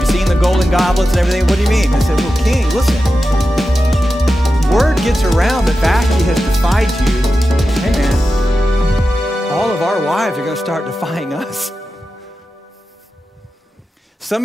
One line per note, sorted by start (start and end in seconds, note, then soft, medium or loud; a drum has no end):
0.00 0.16 E1 loud
0.00 0.24 E3 medium
0.00 0.24 G3 medium
0.00 0.24 B3 medium
0.00 0.25 D4 medium
0.00 1.10 D4 medium
0.00 0.25 F#4 loud
0.00 0.44 D5 loud
0.00 1.10 F#5 medium
0.00 closed hi-hat soft
0.09 snare loud
0.09 closed hi-hat medium
0.09 high conga medium
0.18 0.37 E1 medium
0.18 snare soft
0.26 0.32 E3 medium
0.26 0.32 G3 medium
0.26 0.32 B3 medium
0.26 0.32 D4 medium
0.26 0.33 F#4 loud
0.26 kick loud
0.26 cross-stick soft
0.26 closed hi-hat medium
0.26 tambourine medium
0.36 0.63 B1 loud
0.36 high conga loud
0.44 closed hi-hat medium
0.44 closed hi-hat loud
0.52 1.12 E3 medium
0.52 1.12 G3 medium
0.52 1.13 B3 medium
0.52 1.13 D4 medium
0.52 1.13 F#4 loud
0.52 closed hi-hat soft
0.61 0.70 E1 medium
0.61 kick medium
0.61 closed hi-hat medium
0.61 tambourine medium
0.61 high conga medium
0.79 snare loud
0.79 closed hi-hat medium
0.88 1.12 E1 loud
0.88 cross-stick soft
0.88 high conga loud
0.96 closed hi-hat medium
0.96 tambourine medium
1.06 tambourine soft
1.14 1.22 C2 loud
1.14 4.59 D5 medium
1.14 4.59 A#5 medium
1.14 kick loud
1.14 closed hi-hat medium
1.23 snare soft
1.23 closed hi-hat soft
1.23 high conga medium
1.31 cross-stick soft
1.31 closed hi-hat medium
1.31 tambourine medium
1.40 1.56 C2 loud
1.40 closed hi-hat soft
1.40 tambourine soft
1.48 snare loud
1.48 closed hi-hat medium
1.48 high conga medium
1.58 1.77 C2 medium
1.58 snare medium
1.65 1.71 D#3 medium
1.65 1.72 A#3 medium
1.65 1.72 C4 medium
1.65 1.72 D4 medium
1.65 1.72 G4 loud
1.65 closed hi-hat medium
1.65 tambourine medium
1.75 2.02 G1 medium
1.75 closed hi-hat soft
1.75 high conga medium
1.83 closed hi-hat medium
1.91 3.03 D#3 loud
1.91 3.03 A#3 medium
1.91 3.03 C4 medium
1.91 3.04 D4 medium
1.91 3.04 G4 loud
1.91 closed hi-hat soft
2.01 2.09 C2 medium
2.01 kick loud
2.01 closed hi-hat medium
2.01 tambourine medium
2.01 high conga medium
2.18 snare loud
2.18 closed hi-hat medium
2.27 2.52 C2 medium
2.27 kick medium
2.27 snare soft
2.27 high conga loud
2.36 cross-stick soft
2.36 closed hi-hat medium
2.36 tambourine medium
2.45 tambourine soft
2.53 2.61 C2 loud
2.53 kick loud
2.53 closed hi-hat medium
2.62 snare soft
2.62 closed hi-hat soft
2.62 high conga medium
2.70 cross-stick soft
2.70 closed hi-hat medium
2.70 tambourine medium
2.80 2.95 C2 loud
2.80 closed hi-hat soft
2.88 snare loud
2.88 closed hi-hat medium
2.88 high conga medium
2.97 3.16 C2 medium
2.97 snare soft
3.05 3.11 D#3 medium
3.05 3.11 A#3 medium
3.05 3.11 C4 medium
3.05 3.12 D4 medium
3.05 3.12 G4 loud
3.05 3.25 C5 loud
3.05 kick loud
3.05 cross-stick soft
3.05 closed hi-hat medium
3.05 tambourine medium
3.15 3.42 G1 medium
3.15 high conga medium
3.23 3.75 D5 loud
3.23 closed hi-hat medium
3.30 4.42 D#3 medium
3.30 4.43 A#3 medium
3.30 4.43 C4 medium
3.30 4.43 D4 medium
3.30 4.44 G4 loud
3.30 closed hi-hat soft
3.40 3.49 C2 medium
3.40 kick medium
3.40 closed hi-hat medium
3.40 tambourine medium
3.40 high conga medium
3.58 snare loud
3.58 closed hi-hat medium
3.67 3.92 C2 loud
3.67 cross-stick soft
3.67 high conga loud
3.75 3.95 D#5 loud
3.75 closed hi-hat medium
3.75 tambourine medium
3.85 tambourine soft
3.93 4.01 C2 loud
3.93 4.29 D5 loud
3.93 kick loud
3.93 closed hi-hat medium
4.02 snare soft
4.02 closed hi-hat soft
4.02 high conga medium
4.10 cross-stick soft
4.10 closed hi-hat medium
4.10 tambourine medium
4.19 4.35 C2 loud
4.19 closed hi-hat soft
4.19 tambourine soft
4.28 4.62 A#4 loud
4.28 snare loud
4.28 closed hi-hat medium
4.28 high conga medium
4.36 4.56 C2 medium
4.36 snare medium
4.44 4.50 D#3 medium
4.44 4.51 A#3 medium
4.44 4.51 C4 medium
4.44 4.51 D4 medium
4.44 4.51 G4 loud
4.44 closed hi-hat medium
4.44 tambourine medium
4.54 4.79 F#1 medium
4.54 closed hi-hat soft
4.54 high conga medium
4.63 8.08 A3 medium
4.63 4.99 F#4 loud
4.63 8.08 E5 medium
4.63 8.08 G#5 medium
4.63 closed hi-hat medium
4.70 5.82 F#3 loud
4.70 5.82 A3 medium
4.70 5.82 C#4 medium
4.70 5.83 E4 medium
4.70 5.83 G#5 loud
4.70 closed hi-hat soft
4.79 4.88 F#1 medium
4.79 kick loud
4.79 closed hi-hat medium
4.79 tambourine medium
4.79 high conga medium
4.97 5.16 G#4 loud
4.97 snare loud
4.97 closed hi-hat medium
5.06 5.31 F#1 loud
5.06 kick medium
5.06 snare soft
5.06 high conga medium
5.15 6.54 A4 loud
5.15 cross-stick soft
5.15 closed hi-hat medium
5.15 tambourine medium
5.24 tambourine soft
5.32 5.41 F#1 loud
5.32 kick loud
5.32 closed hi-hat medium
5.41 snare medium
5.41 closed hi-hat soft
5.41 high conga medium
5.50 cross-stick soft
5.50 closed hi-hat medium
5.50 tambourine medium
5.59 5.74 F#1 loud
5.59 closed hi-hat soft
5.67 snare loud
5.67 closed hi-hat medium
5.67 high conga medium
5.76 5.95 F#1 medium
5.76 snare soft
5.84 5.90 F#3 medium
5.84 5.90 A3 medium
5.84 5.90 C#4 medium
5.84 5.91 E4 medium
5.84 5.91 G#4 loud
5.84 kick loud
5.84 cross-stick soft
5.84 snare loud
5.84 closed hi-hat medium
5.84 tambourine medium
5.93 6.21 C#2 medium
5.93 snare loud
5.93 closed hi-hat medium
5.93 high conga medium
6.02 snare loud
6.02 closed hi-hat medium
6.02 closed hi-hat loud
6.09 7.21 F#3 medium
6.09 7.22 A3 medium
6.09 7.22 C#4 medium
6.09 7.22 E4 medium
6.09 7.23 G#5 loud
6.09 snare loud
6.09 closed hi-hat medium
6.09 closed hi-hat soft
6.19 6.28 F#1 medium
6.19 kick medium
6.19 closed hi-hat medium
6.19 tambourine medium
6.19 high conga medium
6.36 snare loud
6.36 closed hi-hat medium
6.36 closed hi-hat loud
6.46 6.70 F#1 loud
6.46 cross-stick soft
6.46 high conga medium
6.54 closed hi-hat medium
6.54 tambourine medium
6.64 tambourine soft
6.71 6.80 F#1 loud
6.71 kick loud
6.71 closed hi-hat medium
6.71 closed hi-hat loud
6.81 snare soft
6.81 closed hi-hat soft
6.81 high conga medium
6.89 cross-stick soft
6.89 closed hi-hat medium
6.89 tambourine medium
6.98 7.14 F#1 loud
6.98 closed hi-hat soft
6.98 tambourine soft
7.06 snare loud
7.06 closed hi-hat medium
7.06 closed hi-hat loud
7.06 high conga medium
7.16 7.35 F#1 medium
7.16 snare soft
7.23 7.30 F#3 medium
7.23 7.30 A3 medium
7.23 7.30 C#4 medium
7.23 7.30 E4 medium
7.23 7.30 G#4 loud
7.23 cross-stick soft
7.23 closed hi-hat medium
7.23 tambourine medium
7.33 7.60 C#2 medium
7.33 closed hi-hat soft
7.33 tambourine soft
7.33 high conga medium
7.41 closed hi-hat loud
7.50 7.57 F#3 medium
7.50 7.57 A3 medium
7.50 7.57 C#4 medium
7.50 7.57 E4 medium
7.50 7.58 G#4 loud
7.50 closed hi-hat soft
7.58 7.67 F#1 medium
7.58 7.64 F#3 medium
7.58 7.65 A3 medium
7.58 7.65 C#4 medium
7.58 7.65 E4 medium
7.58 7.65 G#4 medium
7.58 kick loud
7.58 snare loud
7.58 closed hi-hat medium
7.58 tambourine medium
7.58 high conga medium
7.68 snare medium
7.68 closed hi-hat medium
7.72 snare medium
7.72 closed hi-hat medium
7.76 snare loud
7.76 closed hi-hat medium
7.76 closed hi-hat loud
7.85 8.10 F#1 medium
7.85 7.91 F#3 medium
7.85 7.92 A3 medium
7.85 7.92 C#4 medium
7.85 7.92 E4 medium
7.85 7.92 G#4 medium
7.85 kick medium
7.85 snare soft
7.85 high conga loud
7.93 8.08 E3 medium
7.93 8.09 G3 medium
7.93 8.10 B3 medium
7.93 8.11 D4 medium
7.93 8.12 F#4 medium
7.93 cross-stick soft
7.93 snare loud
7.93 closed hi-hat medium
7.93 tambourine medium
8.02 snare loud
8.02 closed hi-hat medium
8.02 tambourine soft
8.09 9.12 E1 loud
8.09 12.35 E3 medium
8.09 12.36 G3 medium
8.09 11.66 G3 medium
8.09 12.36 B3 medium
8.09 12.37 D4 medium
8.09 11.66 B4 loud
8.09 11.66 D5 medium
8.09 11.66 F#5 medium
8.09 kick loud
8.09 crash medium
8.14 12.38 F#4 loud
8.81 mid tom medium
8.90 floor tom medium
8.98 kick medium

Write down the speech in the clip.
you seen the golden goblets and everything? What do you mean? They said, well, King, listen. Word gets around that Vashti has defied you. Hey, man, all of our wives are going to start defying us. Some